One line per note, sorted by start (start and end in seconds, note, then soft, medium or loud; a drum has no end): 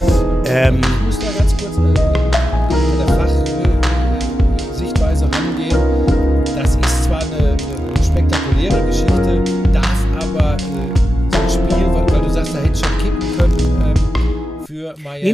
0.00 0.11 F3 medium
0.00 0.10 C4 medium
0.00 0.11 E4 medium
0.00 0.11 A4 loud
0.00 0.10 C5 medium
0.07 0.41 E1 loud
0.07 1.28 E3 medium
0.07 3.05 E3 medium
0.07 9.04 B3 medium
0.07 1.29 B3 medium
0.07 9.04 D#4 medium
0.07 1.29 D#4 medium
0.07 3.05 G#4 medium
0.07 1.30 G#4 medium
0.07 kick loud
0.07 closed hi-hat medium
0.46 closed hi-hat medium
0.65 1.14 F#1 medium
0.65 kick medium
0.83 clap loud
0.83 closed hi-hat medium
1.21 1.29 G#1 soft
1.21 open hi-hat medium
1.40 1.56 G#1 medium
1.40 kick medium
1.59 closed hi-hat medium
1.77 1.94 E2 loud
1.96 2.16 C#2 medium
1.96 2.31 D#5 medium
1.96 kick loud
1.96 closed hi-hat medium
2.15 2.48 B1 loud
2.15 cross-stick medium
2.33 2.51 E5 medium
2.33 clap loud
2.33 closed hi-hat medium
2.52 2.69 A#1 medium
2.52 2.70 G#5 medium
2.70 3.04 C2 medium
2.70 3.00 E3 medium
2.70 3.01 B3 medium
2.70 3.02 D#4 medium
2.70 3.02 A#4 medium
2.70 3.06 A#5 medium
2.70 open hi-hat medium
3.07 3.41 C#2 loud
3.07 4.28 C#3 medium
3.07 4.29 B3 medium
3.07 9.04 C#4 medium
3.07 4.29 D#4 medium
3.07 11.29 F4 medium
3.07 4.30 F4 medium
3.07 11.29 A#4 medium
3.07 4.30 A#4 medium
3.07 kick loud
3.07 closed hi-hat medium
3.46 closed hi-hat medium
3.65 4.14 B1 medium
3.65 kick medium
3.83 clap loud
3.83 closed hi-hat medium
4.21 4.29 A#1 medium
4.21 closed hi-hat medium
4.40 4.56 A#1 medium
4.40 kick medium
4.59 closed hi-hat medium
4.77 4.85 C#2 soft
4.96 5.29 C#2 medium
4.96 kick loud
4.96 closed hi-hat medium
5.33 clap loud
5.33 closed hi-hat medium
5.70 6.04 C2 medium
5.70 6.01 B3 medium
5.70 6.00 C#4 medium
5.70 6.01 D#4 medium
5.70 6.02 F4 medium
5.70 6.02 A#4 medium
5.70 closed hi-hat medium
6.07 6.41 C#2 loud
6.07 7.28 C#3 medium
6.07 7.29 B3 medium
6.07 7.29 D#4 medium
6.07 7.29 F4 medium
6.07 7.30 A#4 loud
6.07 kick loud
6.07 closed hi-hat medium
6.46 closed hi-hat medium
6.65 7.14 B1 medium
6.65 kick medium
6.83 clap loud
6.83 closed hi-hat medium
7.21 7.29 C#2 medium
7.21 closed hi-hat medium
7.40 7.56 C#2 loud
7.40 kick medium
7.59 closed hi-hat medium
7.78 7.85 D#2 medium
7.96 8.29 D#2 medium
7.96 kick loud
7.96 closed hi-hat medium
8.33 clap loud
8.33 closed hi-hat medium
8.52 kick medium
8.70 9.04 F1 medium
8.70 9.00 C#3 medium
8.70 9.01 B3 medium
8.70 9.01 D#4 medium
8.70 9.02 F4 medium
8.70 9.02 A#4 medium
8.70 closed hi-hat medium
9.07 9.41 F#1 loud
9.07 10.28 F#3 medium
9.07 11.31 F#3 medium
9.07 10.29 C#4 medium
9.07 11.31 C#4 medium
9.07 10.29 F4 medium
9.07 9.16 G#4 medium
9.07 kick loud
9.07 closed hi-hat medium
9.17 10.33 A#4 medium
9.46 closed hi-hat medium
9.65 10.14 G#1 medium
9.65 kick loud
9.83 clap loud
9.83 closed hi-hat medium
10.21 10.29 F#1 medium
10.21 closed hi-hat medium
10.40 10.56 F#1 medium
10.40 kick medium
10.59 closed hi-hat medium
10.78 10.85 A#1 soft
10.96 11.29 A#1 medium
10.96 kick loud
10.96 closed hi-hat medium
11.32 11.66 F1 loud
11.32 11.63 F3 medium
11.32 11.64 C4 medium
11.32 11.64 E4 medium
11.32 11.65 A4 loud
11.32 clap loud
11.32 closed hi-hat medium
11.70 12.04 D#1 loud
11.70 12.00 F3 medium
11.70 12.01 C4 medium
11.70 12.02 E4 medium
11.70 12.02 C5 medium
11.70 closed hi-hat medium
12.07 12.41 E1 loud
12.07 13.28 E3 medium
12.07 14.66 E3 medium
12.07 13.29 B3 medium
12.07 14.66 B3 medium
12.07 14.66 D#4 medium
12.07 13.29 D#4 medium
12.07 14.66 G#4 medium
12.07 13.30 G#4 medium
12.07 kick loud
12.07 closed hi-hat medium
12.46 closed hi-hat medium
12.65 13.14 F#1 medium
12.65 kick medium
12.83 clap loud
12.83 closed hi-hat medium
13.21 13.29 G#1 medium
13.21 open hi-hat medium
13.40 13.56 G#1 medium
13.40 kick medium
13.59 13.75 B1 loud
13.59 closed hi-hat medium
13.78 13.94 G#1 medium
13.96 kick loud
13.96 closed hi-hat medium
14.15 14.31 A#1 loud
14.15 cross-stick medium